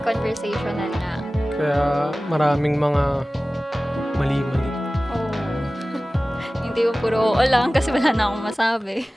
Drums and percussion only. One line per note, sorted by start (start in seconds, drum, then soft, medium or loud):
0.14 closed hi-hat medium
0.14 cabasa medium
0.34 closed hi-hat medium
0.34 cabasa medium
0.54 clap loud
0.54 closed hi-hat medium
0.54 cabasa soft
0.75 closed hi-hat soft
0.94 kick medium
0.94 clap medium
0.94 closed hi-hat medium
0.94 cabasa medium
1.15 closed hi-hat medium
1.15 cabasa medium
1.34 kick loud
1.34 closed hi-hat medium
1.34 cabasa soft
1.54 closed hi-hat soft
1.74 kick medium
1.74 closed hi-hat loud
1.74 cabasa medium
1.94 closed hi-hat medium
1.94 cabasa medium
2.14 clap loud
2.14 closed hi-hat medium
2.14 cabasa soft
2.34 closed hi-hat soft
2.54 closed hi-hat loud
2.54 cabasa medium
2.74 closed hi-hat medium
2.74 cabasa medium
2.94 kick loud
2.94 closed hi-hat medium
2.94 cabasa medium
3.14 closed hi-hat soft
3.34 closed hi-hat loud
3.34 cabasa medium
3.54 closed hi-hat medium
3.54 cabasa medium
3.73 clap loud
3.73 closed hi-hat medium
3.73 cabasa soft
3.94 closed hi-hat soft
4.14 kick medium
4.14 closed hi-hat loud
4.14 cabasa medium
4.35 closed hi-hat medium
4.35 cabasa medium
4.54 kick loud
4.54 closed hi-hat medium
4.54 cabasa soft
4.74 closed hi-hat medium
4.94 kick loud
4.94 closed hi-hat medium
4.94 cabasa medium
5.14 closed hi-hat medium
5.14 cabasa medium
5.34 clap loud
5.34 closed hi-hat medium
5.34 cabasa soft
5.55 closed hi-hat soft
5.75 closed hi-hat medium
5.75 cabasa medium
5.95 closed hi-hat medium
5.95 cabasa soft
6.14 kick loud
6.14 closed hi-hat medium
6.14 cabasa soft
6.35 closed hi-hat soft
6.55 closed hi-hat loud
6.55 cabasa medium
6.75 closed hi-hat medium
6.75 cabasa medium
6.95 clap loud
6.95 closed hi-hat medium
6.95 cabasa medium
7.14 closed hi-hat soft
7.34 kick medium
7.34 clap medium
7.34 closed hi-hat loud
7.34 cabasa medium
7.55 closed hi-hat medium
7.55 cabasa medium
7.74 kick loud
7.74 closed hi-hat medium
7.74 cabasa medium
7.95 closed hi-hat soft
8.14 kick medium
8.14 closed hi-hat loud
8.14 cabasa medium
8.35 closed hi-hat medium
8.35 cabasa medium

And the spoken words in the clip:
Conversational nga. Kaya maraming mga mali-mali. Oo. hindi yung puro oo lang kasi wala na akong masabi.